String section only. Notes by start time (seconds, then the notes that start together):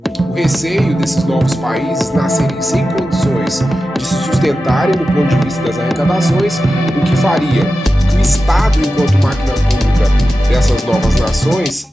0.05 E3 C4 A4 E5
3.95 E3 G4 D5
5.91 F#4
7.86 D3 B3 G4